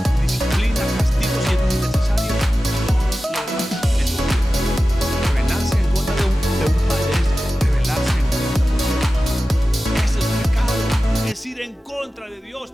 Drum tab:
CC |----------------|----------------|x---------------|----------------|
RD |x-x-x-x-x-x-x-x-|x-x-x-x-x-x-x-x-|x---x---x---x---|x---x---x---x---|
HH |xxoxxxo-xxoxxxox|xxoxxxoxxxoxxxox|xxoxxxo-xxoxxxox|xxoxxxo-xxoxxxox|
TB |x-xxxxxxxxxxx-xx|xxxxxxxxxxxxxxxx|x-xxxxxxxxxxx-xx|x-xxxxxxxxxxx-xx|
CP |----x-------x---|----x-------x---|----x-------x---|----x-------x---|
SD |----------------|--------------oo|----------------|----------------|
BD |o---o---o---o---|o---o---o-------|o---o---o---o---|o---o---o---o---|

CC |----------------|----------------|
RD |x---x---x---x---|x---x---x---x---|
HH |xxoxxxo-xxoxxxox|xxoxxxo-xxo-xxox|
TB |x-xxxxxxxxxxx-xx|x-xxxxxxxxxxx-xx|
CP |----x-------x---|----x-------x---|
SD |----------------|----------------|
BD |o---o---o---o---|o---o---o---o---|